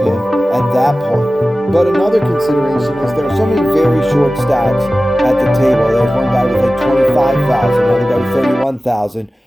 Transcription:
<<
  \new Staff \with { instrumentName = "Analog synth lead" } { \time 4/4 \key g \major \tempo 4 = 111 b'2 a'4 g'4 | a'4. r8 g'4 b'4 | c''2 d''4. r8 | c''2 b'4. r8 | }
  \new Staff \with { instrumentName = "Analog synth pad" } { \time 4/4 \key g \major << { <g d''>1~ | <g d''>1~ | <g d''>1~ | <g d''>1 | } \\ { d'1~ | d'1~ | d'2 e'2~ | e'1 | } >> }
  \new Staff \with { instrumentName = "Synth arpeggio sound" } { \clef bass \time 4/4 \key g \major g,16 r16 d'16 r16 b,8 d16 r16 b,8 b,16 r16 g,16 r16 d'16 r16 | b,8 d16 r16 b,8 b,16 r16 g,16 r16 d'16 r16 b,8 d16 r16 | b,8 b,16 r16 g,16 r16 d'16 r16 b,8 d16 r16 b,8 b,16 r16 | g,16 r16 d'16 r16 b,8 d16 r16 b,8 b,16 r16 g,16 r16 d'16 r16 | }
  \new Staff \with { instrumentName = "Analog synth bass" } { \clef bass \time 4/4 \key g \major g,,1~ | g,,1~ | g,,1~ | g,,1 | }
>>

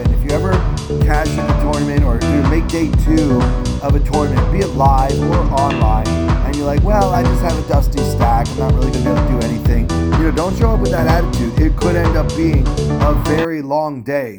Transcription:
<<
  \new Staff \with { instrumentName = "Kalimba" } { \time 4/4 \key g \lydian \tempo 4 = 125 r8 a'8 r8. a'16 r8. d''8. r8 | r2 r8 b'8. r8. | r8 a'8 b'8 r4 a'4 r8 | r2 r8 b'8. r8. |
r8 a'8 r8. a'16 r8. d''8. r8 | r2 r8 b'8. r8. | r8 a'8 b'8 r4 a'4 r8 | }
  \new Staff \with { instrumentName = "FM electric piano" } { \time 4/4 \key g \lydian r8 <g d' fis' g' b'>16 r4. <d d' fis' a' cis''>16 r16 <d d' fis' a' cis''>8 <d d' fis' a' cis''>16 r8 | r8 <e e' g' b' d''>16 r4. <b, d' fis' b' cis''>16 r16 <b, d' fis' b' cis''>8 <b, d' fis' b' cis''>16 r8 | r8 <g d' fis' g' b'>16 r4. <d d' fis' a' cis''>16 r16 <d d' fis' a' d''>16 r8 <e e' g' b' d''>8~ | <e e' g' b' d''>8 <e e' g' b' d''>16 r4. <b, d' fis' b' cis''>16 r16 <b, d' fis' b' cis''>8 <b, d' fis' b' cis''>16 r8 |
r8 <g d' fis' g' b'>16 r4. <d d' fis' a' cis''>16 r16 <d d' fis' a' cis''>8 <d d' fis' a' cis''>16 r8 | r8 <e e' g' b' d''>16 r4. <b, d' fis' b' cis''>16 r16 <b, d' fis' b' cis''>8 <b, d' fis' b' cis''>16 r8 | r8 <g d' fis' g' b'>16 r4. <d d' fis' a' cis''>16 r16 <d d' fis' a' d''>16 r8 <e e' g' b' d''>8 | }
  \new Staff \with { instrumentName = "Fingered electric bass" } { \clef bass \time 4/4 \key g \lydian r8 g,,8. d,16 r16 d,16 r8 d,4~ d,16 r16 | e,8 e,8. b,,16 r16 b,,16 fis,,8. a,,16 r8 b,,16 r16 | r8 g,,8. d,16 r16 d,16 r8 d,8. a,,16 a,,16 d,16 | e,8 e,8. b,,16 r16 b,,16 fis,,8. a,,16 r8 b,,16 r16 |
r8 g,,8. d,16 r16 d,16 r8 d,4~ d,16 r16 | e,8 e,8. b,,16 r16 b,,16 fis,,8. a,,16 r8 b,,16 r16 | r8 g,,8. d,16 r16 d,16 r8 d,8. a,,16 a,,16 d,16 | }
  \new DrumStaff \with { instrumentName = "Drums" } \drummode { \time 4/4 bd8 hho8 <hc bd>8 hho8 bd16 hho16 hho8 <hc bd>8 hho8 | bd8 hho8 <hc bd>8 hho8 bd8 hho8 <hc hho bd>8 hho8 | bd8 hho8 <hc bd>8 hho8 bd16 hho16 hho8 <hc bd>8 hho8 | bd8 hho8 <hc bd>8 hho8 bd8 hho8 <hc hho bd>8 hho8 |
bd8 hho8 <hc bd>8 hho8 bd16 hho16 hho8 <hc bd>8 hho8 | bd8 hho8 <hc bd>8 hho8 bd8 hho8 <hc hho bd>8 hho8 | bd8 hho8 <hc bd>8 hho8 bd16 <hc hho>16 hho8 <hc bd>8 hho8 | }
>>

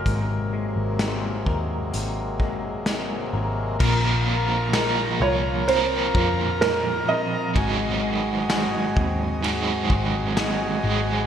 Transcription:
<<
  \new Staff \with { instrumentName = "Felt piano" } { \time 4/4 \key aes \mixolydian \tempo 4 = 64 bes'2. r4 | r4. des''8 c''4 bes'8 ees''8~ | ees''4. r2 r8 | }
  \new Staff \with { instrumentName = "Harmonium" } { \time 4/4 \key aes \mixolydian <c ges aes bes>1 | <f' bes' bes''>1 | <ges' ees'' aes''>1 | }
  \new Staff \with { instrumentName = "Clean electric guitar" } { \time 4/4 \key aes \mixolydian aes,8 aes8 c'8 bes'8 c'8 aes8 c'8 bes'8 | <bes, bes'>4 bes'8 f'8 c'8 f'8 bes'8 c'8 | <aes, aes'>8 aes8 aes'8 c'8 aes8 c'8 aes'8 aes8 | }
  \new Staff \with { instrumentName = "Overdriven electric guitar" } { \clef bass \time 4/4 \key aes \mixolydian r1 | <bes, f bes c' bes'>4 <f bes bes'>4 <bes, f bes c' bes'>2 | <aes, ees ges aes c' aes'>2 <aes, ees ges aes c' aes'>4. <ges aes c' aes'>8 | }
  \new Staff \with { instrumentName = "Picked electric bass" } { \clef bass \time 4/4 \key aes \mixolydian aes,,8. aes,,8. ees,8 aes,,4. aes,,8 | bes,,4. c,4 f,4 r8 | aes,,4. ees,4 aes,,4 aes,,8 | }
  \new DrumStaff \with { instrumentName = "Drums" } \drummode { \time 4/4 <hh bd>4 <hh sn>8 bd8 hh8 bd8 <hh sn>4 | <cymc bd>4 <cymr sn tamb>4 cymr8 bd8 <cymr sn tamb>4 | <bd cymr>4 <cymr sn tamb>8 bd8 cymr8 bd8 <cymr sn tamb>4 | }
>>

